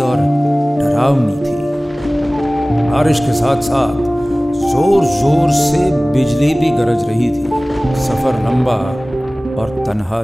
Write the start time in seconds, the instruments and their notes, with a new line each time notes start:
Already playing: handpan C4, bansuri G5
0.13 handpan D3 D4, bansuri F5
0.45 handpan A4
0.77 handpan D4, bansuri D5
1.10 bansuri D5
1.41 handpan F4, bansuri D5
2.05 handpan D4
2.32 bansuri A5
2.38 handpan A4, bansuri G5
2.70 handpan A#2 D4, bansuri F5
3.34 handpan F4
3.67 handpan D4
3.99 handpan F4
4.31 handpan D4
4.62 handpan F4, bansuri G5
4.95 handpan C4, bansuri F5
5.27 handpan D3 D4
5.59 handpan A4
5.90 handpan D4, bansuri D5
6.49 bansuri G5
6.54 handpan F4, bansuri F5
7.19 handpan D4
7.51 handpan A4, bansuri A5
7.77 bansuri A5
7.83 handpan C3 C4, bansuri G5
8.48 handpan G4
8.80 handpan C4
9.13 handpan G4
9.45 handpan C4
9.77 handpan G4, bansuri G5